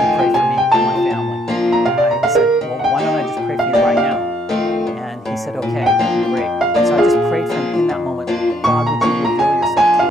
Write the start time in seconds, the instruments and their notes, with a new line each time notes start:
Already playing: steel-string acoustic guitar F2 D#3 A3 C4 F4, upright piano G#5
0.19 steel-string acoustic guitar C4 F4, upright piano G5
0.34 steel-string acoustic guitar C3, upright piano G#5
0.58 upright piano G5
0.72 steel-string acoustic guitar D#3 A3 C4 F4, upright piano A5
0.95 steel-string acoustic guitar C4 F4
1.10 steel-string acoustic guitar A#2
1.48 steel-string acoustic guitar F3 A#3 D4 F4
1.72 upright piano A#5
1.85 steel-string acoustic guitar C3, upright piano F5
1.98 upright piano D5
2.11 upright piano A#5
2.23 steel-string acoustic guitar D3, upright piano F5
2.35 upright piano A#4
2.61 steel-string acoustic guitar D#3
2.79 upright piano F#5
2.84 upright piano G5
2.98 steel-string acoustic guitar D#3 A#3 D#4 G4
3.22 steel-string acoustic guitar D#4 G4
3.37 steel-string acoustic guitar A#2
3.59 upright piano F5
3.73 steel-string acoustic guitar D#3 A#3 D#4 G4, upright piano D5
3.97 steel-string acoustic guitar D#4 G4, upright piano F5
4.11 steel-string acoustic guitar F2
4.49 steel-string acoustic guitar D#3 A3 C4 F4
4.87 steel-string acoustic guitar G2
5.25 steel-string acoustic guitar A2
5.62 steel-string acoustic guitar A#2
5.82 upright piano F#5
5.86 upright piano G5
5.99 steel-string acoustic guitar F3 A#3 D4 F4
6.23 steel-string acoustic guitar D4 F4
6.37 steel-string acoustic guitar F2
6.61 upright piano F5
6.74 steel-string acoustic guitar F3 A#3 D4 F4, upright piano D5
6.98 steel-string acoustic guitar D4 F4, upright piano G#4 F5
7.13 steel-string acoustic guitar A#2
7.49 steel-string acoustic guitar F3 A#3 D4 F4
7.73 steel-string acoustic guitar D4 F4
7.89 steel-string acoustic guitar F2
8.27 steel-string acoustic guitar F3 A#3 D4 F4
8.50 steel-string acoustic guitar D4 F4
8.64 steel-string acoustic guitar A#2, upright piano C#6
8.86 upright piano A#5
9.01 steel-string acoustic guitar F3 A#3 D4 F4, upright piano C#6
9.24 steel-string acoustic guitar D4 F4, upright piano A#5
9.39 steel-string acoustic guitar F2, upright piano G#5
9.62 upright piano A#5
9.77 steel-string acoustic guitar F3 A#3 D4 F4, upright piano G#5
9.99 steel-string acoustic guitar D4 F4, upright piano F5